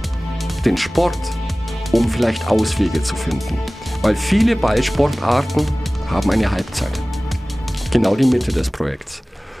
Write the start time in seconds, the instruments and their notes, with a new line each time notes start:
Already playing: string section E3 C4 A4, synth texture A3 A4
0.04 808-style bass A1, kick, closed hi-hat
0.13 mid tom
0.41 closed hi-hat
0.50 mid tom, open hi-hat
0.59 kick
0.77 snare, closed hi-hat
0.86 mid tom
0.95 808-style bass A1, open hi-hat
1.13 closed hi-hat, mid tom
1.32 closed hi-hat
1.49 kick, closed hi-hat, mid tom
1.68 808-style bass G#1, closed hi-hat
1.86 closed hi-hat, mid tom
1.92 808-style bass G1, open hi-hat
2.04 808-style bass E2, kick
2.13 mid tom
2.22 snare, closed hi-hat
2.36 open hi-hat
2.50 mid tom
2.59 closed hi-hat
2.68 kick, open hi-hat
2.77 kick, closed hi-hat
2.86 mid tom
2.95 808-style bass B1, string section D3 B3, kick, closed hi-hat, mid tom
3.31 closed hi-hat, mid tom
3.41 open hi-hat
3.49 kick
3.68 snare, closed hi-hat, mid tom
3.86 808-style bass B1, open hi-hat
3.95 mid tom
4.04 closed hi-hat
4.22 closed hi-hat
4.31 mid tom
4.40 kick, closed hi-hat
4.68 mid tom
4.77 closed hi-hat
4.86 open hi-hat
4.95 808-style bass F#2, kick, mid tom
5.13 snare, closed hi-hat
5.31 mid tom, open hi-hat
5.50 closed hi-hat
5.59 kick, open hi-hat
5.68 808-style bass B1, kick, closed hi-hat, mid tom
5.86 808-style bass B1, kick, closed hi-hat
5.95 mid tom
6.22 closed hi-hat
6.32 mid tom, open hi-hat
6.40 kick
6.59 snare, closed hi-hat
6.68 mid tom
6.77 808-style bass B1, open hi-hat
6.95 closed hi-hat, mid tom
7.13 closed hi-hat
7.31 kick, closed hi-hat, mid tom
7.50 closed hi-hat
7.68 closed hi-hat, mid tom
7.77 open hi-hat
7.86 kick, closed hi-hat
7.95 mid tom
8.04 snare, closed hi-hat
8.23 open hi-hat
8.32 mid tom
8.40 808-style bass B1, closed hi-hat
8.50 kick, open hi-hat
8.59 kick, closed hi-hat
8.68 mid tom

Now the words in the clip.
den Sport, um vielleicht Auswege zu finden. Weil viele Ballsportarten haben eine Halbzeit. Genau die Mitte des Projekts.